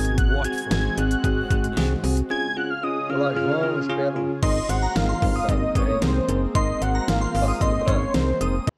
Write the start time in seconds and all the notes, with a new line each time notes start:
Already playing: G#1 G#3 C4 F#4 G#4 G#6
0.05 closed hi-hat
0.18 F#6, kick, closed hi-hat
0.44 C4 F#4 G#4 G#6, closed hi-hat
0.58 closed hi-hat
0.71 G#1 C4 F#4 G#4 G#6, snare, closed hi-hat
0.98 G#1 C4 F#4 G#4 F#6, closed hi-hat
1.11 closed hi-hat
1.24 G#1 C4 F#4 G#4, kick, closed hi-hat
1.50 G#1 C4 F#4 G#4, kick, closed hi-hat
1.64 closed hi-hat
1.77 C2 C4 F#4 G#4, snare, closed hi-hat
2.04 C2 C4 F#4 G#4, open hi-hat
2.17 closed hi-hat
2.30 C#3 C#4 F4 G#4 G#6
2.57 C#4 F4 G#4 F#6
2.70 F6
2.83 C#4 F4 G#4 D#6
3.10 C#4 F4 G#4 F6
3.36 C#4 F4 G#4
3.63 C#4 F4 G#4
3.90 C#4 F4 G#4
4.16 C#4 F4 G#4
4.43 G#1 G#3 A#3 C4 D#4 G#4 A#4 D#5 C6, kick, closed hi-hat, crash
4.69 G#1 C4 D#4 G#4 C5 F#5, closed hi-hat
4.82 A#5
4.96 G#1 C4 D#4 G#4 A#4 F5, snare, closed hi-hat
5.09 C6
5.22 G#1 C4 D#4 G#4 A#4, kick, open hi-hat
5.36 D#6
5.49 G#1 C4 D#4 G#4 A#4 D#5, kick, closed hi-hat
5.75 G#1 C4 D#4 G#4 A#4 C#5 D#6, kick, closed hi-hat
6.02 C2 C4 D#4 G#4 A#4 C5, snare, closed hi-hat
6.29 F#1 C4 D#4 G#4 A#4, closed hi-hat
6.55 G#1 C4 D#4 G#4 A#4 D#5 C6, kick, closed hi-hat
6.82 G#1 C4 D#4 G#4 A#4 F#5, closed hi-hat
6.95 A#5
7.08 G#1 C4 D#4 G#4 A#4 F5, snare, closed hi-hat
7.21 C6
7.35 G#1 C4 D#4 G#4 A#4, open hi-hat
7.48 D#6
7.61 G#1 C4 D#4 G#4 A#4 D#5 C6, kick, closed hi-hat
7.88 G#1 C4 D#4 G#4 A#4 C#5 C6, kick, closed hi-hat
8.14 C2 C4 D#4 G#4 A#4 C5, snare, closed hi-hat
8.41 F1 C4 D#4 G#4 A#4 D#6, closed hi-hat